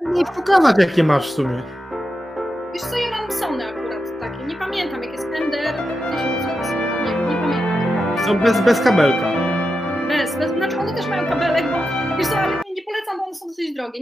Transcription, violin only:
X:1
M:3/4
L:1/16
Q:1/4=129
K:C
V:1 name="Violin"
z12 | z12 | z12 | z8 z2 d2 |
e f e f g3 e d4 | c2 B2 A3 c B2 d2 | e f e f g3 e d4 | d4 c4 z2 d2 |
e f e f g3 e d4 |]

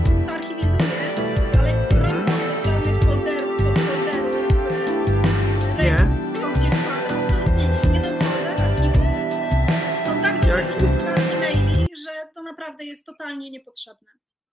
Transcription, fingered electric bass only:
X:1
M:4/4
L:1/16
Q:"Swing 16ths" 1/4=81
K:C
V:1 name="Fingered electric bass" clef=bass
F,,, z2 F,,, z4 A,,, z A,,, z3 G,,, G,,, | G,,, z2 G,,, z6 z G,,,4 D,, | C,, z2 C,, z4 E,, z E,, z3 G,,, C,, | C,, z2 C,, z6 C,, z3 G,,, E,, |]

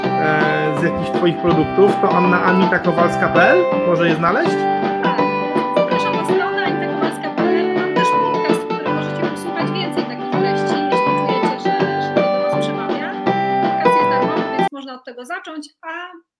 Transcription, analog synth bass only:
X:1
M:4/4
L:1/8
Q:"Swing" 1/4=163
K:G
V:1 name="Analog synth bass" clef=bass
C,,4 G,,4 | C,,4 G,,4 | C,,4 G,,4 | G,,,4 D,,4 |
G,,,4 D,,4 | D,,4 A,,,4 | G,,,4 D,,4 | G,,,4 D,,4 |
G,,,4 D,,4 | C,,4 B,,,2 A,,,2 |]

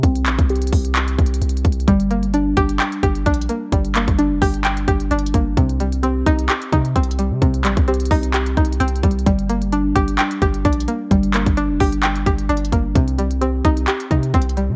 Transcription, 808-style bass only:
X:1
M:4/4
L:1/16
Q:1/4=130
K:Gm
V:1 name="808-style bass" clef=bass
C,,2 B,,, C,,3 C,,4 C,,2 C,,2 C,,2 | G,,,6 G,,,2 z2 G,,,2 B,,,2 z2 | G,,,3 G,,,2 F,,, G,,,4 G,,,2 G,,,2 G,,,2 | C,,6 C,,2 z2 C,2 C,,3 C, |
C,,2 B,,, C,,3 C,,4 C,,2 C,,2 C,,2 | G,,,6 G,,,2 z2 G,,,2 B,,,2 z2 | G,,,3 G,,,2 F,,, G,,,4 G,,,2 G,,,2 G,,,2 | C,,6 C,,2 z2 C,2 C,,3 C, |]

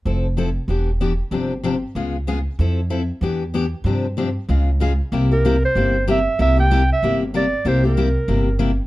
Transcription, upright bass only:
X:1
M:4/4
L:1/8
Q:"Swing" 1/4=190
K:Cmix
V:1 name="Upright bass" clef=bass
F,,,4 E,,,4 | G,,,4 _D,,4 | F,,4 E,,4 | G,,4 _D,,4 |
C,,4 G,,,4 | C,,4 G,,,4 | C,,4 G,,,4 |]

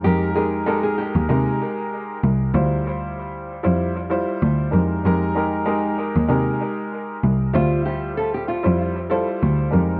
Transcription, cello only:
X:1
M:4/4
L:1/16
Q:"Swing 16ths" 1/4=96
K:Dm
V:1 name="Cello" clef=bass
F,,6- F,, _E,, C,2 z4 C,,2 | D,,6- D,, F,,4 z D,,2 F,,2 | F,,6- F,, _E,, C,2 z4 C,,2 | D,,6- D,, F,,4 z D,,2 F,,2 |]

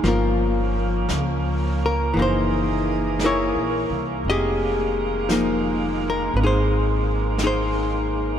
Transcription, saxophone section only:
X:1
M:4/4
L:1/8
Q:"Swing" 1/4=57
K:Fm
V:1 name="Saxophone section"
[F,B,D]4 [_F,Ae]4 | [E,A,]8 |]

